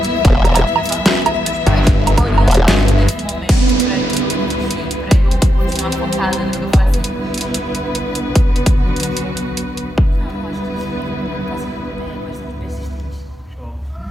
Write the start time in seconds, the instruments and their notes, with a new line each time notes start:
Already playing: string section E3 G3 B3 E4 E5
0.04 closed hi-hat
0.25 wobble bass E1, kick, closed hi-hat
0.45 closed hi-hat, low woodblock
0.55 closed hi-hat, low woodblock
0.76 low woodblock
0.86 closed hi-hat
0.89 closed hi-hat
0.92 closed hi-hat
1.06 snare, closed hi-hat
1.26 closed hi-hat, low woodblock
1.46 closed hi-hat
1.67 detuned saw bass G1, closed hi-hat
1.87 kick, closed hi-hat
2.07 closed hi-hat, low woodblock
2.18 kick, closed hi-hat, low woodblock
2.38 low woodblock
2.48 wobble bass E1, closed hi-hat
2.51 closed hi-hat
2.54 closed hi-hat
2.68 detuned saw bass G1, snare, closed hi-hat
2.88 closed hi-hat
3.09 closed hi-hat
3.19 closed hi-hat
3.29 closed hi-hat
3.49 string section D3 G3 B3 E4 B4, kick, closed hi-hat, crash, downlifter
3.69 closed hi-hat
3.80 closed hi-hat
4.10 closed hi-hat
4.13 closed hi-hat
4.17 closed hi-hat
4.30 closed hi-hat
4.50 closed hi-hat
4.71 closed hi-hat
4.91 closed hi-hat
5.11 string section E3 C4 G4 C5, kick, closed hi-hat
5.31 closed hi-hat
5.42 kick, closed hi-hat
5.72 closed hi-hat
5.75 closed hi-hat
5.79 closed hi-hat
5.92 closed hi-hat
6.13 closed hi-hat
6.33 closed hi-hat
6.53 closed hi-hat
6.73 string section D3 B3 E4 B4, kick, closed hi-hat
6.94 closed hi-hat
7.04 closed hi-hat
7.34 closed hi-hat
7.38 closed hi-hat
7.41 closed hi-hat
7.54 closed hi-hat
7.75 closed hi-hat
7.95 closed hi-hat
8.15 closed hi-hat
8.35 string section F#3 F#4, kick, closed hi-hat
8.56 closed hi-hat
8.66 kick, closed hi-hat
8.96 closed hi-hat
9.00 closed hi-hat
9.03 closed hi-hat
9.17 closed hi-hat
9.37 closed hi-hat
9.57 closed hi-hat
9.77 closed hi-hat
9.98 string section D3 G3 B3 E4 B4, kick